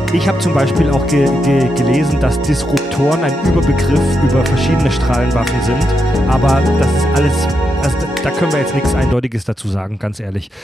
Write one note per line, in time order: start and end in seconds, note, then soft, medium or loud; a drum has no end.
0.00 1.09 G#2 medium
0.00 0.75 F3 medium
0.00 0.75 A#3 medium
0.00 0.76 C#4 medium
0.00 0.76 D#4 medium
0.00 3.41 F4 medium
0.00 0.76 G#4 loud
0.00 9.13 A#4 medium
0.00 3.41 C#5 medium
0.00 0.73 D#5 medium
0.00 9.13 G#5 medium
0.00 9.13 A#5 medium
0.08 finger snap medium
0.08 shaker soft
0.25 shaker soft
0.42 shaker medium
0.59 shaker soft
0.75 1.22 F3 medium
0.75 1.22 A#3 medium
0.75 1.22 C#4 medium
0.75 1.22 D#4 medium
0.75 1.22 G#4 medium
0.75 3.42 F5 medium
0.75 kick loud
0.75 shaker soft
0.93 shaker soft
1.09 2.70 A#1 medium
1.09 shaker medium
1.24 3.40 F3 medium
1.24 3.40 A#3 medium
1.24 3.41 C#4 medium
1.24 3.41 D#4 medium
1.24 3.42 G#4 loud
1.24 shaker soft
1.44 shaker soft
1.60 shaker soft
1.77 shaker medium
1.94 shaker soft
2.10 kick loud
2.10 shaker soft
2.44 kick medium
2.44 shaker medium
2.61 shaker soft
2.77 finger snap medium
2.77 shaker soft
2.95 shaker soft
3.12 shaker medium
3.29 shaker soft
3.44 4.80 F#1 medium
3.44 3.91 F#3 medium
3.44 3.91 B3 medium
3.44 5.79 B3 medium
3.44 3.92 C#4 medium
3.44 3.92 E4 medium
3.44 8.80 F#4 medium
3.44 3.92 G#4 loud
3.44 5.79 E5 medium
3.44 kick loud
3.44 shaker soft
3.62 shaker soft
3.79 shaker medium
3.94 5.78 F#3 medium
3.94 5.79 B3 medium
3.94 5.79 C#4 medium
3.94 5.79 E4 medium
3.94 5.80 G#4 loud
3.94 shaker soft
4.13 shaker soft
4.29 shaker soft
4.46 finger snap medium
4.46 shaker medium
4.63 shaker soft
4.80 5.73 B1 medium
4.80 kick loud
4.80 shaker soft
5.13 kick medium
5.13 shaker medium
5.31 shaker soft
5.47 finger snap medium
5.47 shaker soft
5.64 shaker soft
5.80 6.48 G#1 medium
5.80 8.81 A#4 medium
5.80 9.13 C#5 medium
5.80 shaker medium
5.98 shaker soft
6.13 6.61 F#3 medium
6.13 6.61 A#3 medium
6.13 6.61 C#4 medium
6.13 6.61 D#4 medium
6.13 6.61 G#4 medium
6.13 kick loud
6.13 shaker soft
6.32 shaker soft
6.48 8.09 D#2 medium
6.48 shaker medium
6.64 8.80 F#3 medium
6.64 8.80 A#3 medium
6.64 8.80 C#4 medium
6.64 8.81 D#4 medium
6.64 8.81 G#4 loud
6.64 shaker soft
6.82 shaker soft
7.00 shaker soft
7.16 shaker medium
7.33 shaker soft
7.49 kick loud
7.49 shaker soft
7.83 kick medium
7.83 shaker medium
8.00 shaker soft
8.17 finger snap medium
8.17 shaker soft
8.34 shaker soft
8.51 shaker medium
8.68 shaker soft
8.83 9.13 D#2 medium
8.83 9.13 F3 medium
8.83 9.13 A#3 medium
8.83 9.13 C#4 medium
8.83 9.13 D#4 medium
8.83 9.13 F4 medium
8.83 9.13 G#4 loud
8.83 9.13 D#5 medium
8.83 kick loud
8.83 shaker soft
9.02 shaker soft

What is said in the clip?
ich, ich habe zum Beispiel auch ge ge gelesen, dass Disruptoren ein Überbegriff über verschiedene Strahlenwaffen sind, aber das ist alles, also da, da können wir jetzt nichts Eindeutiges dazu sagen, ganz ehrlich.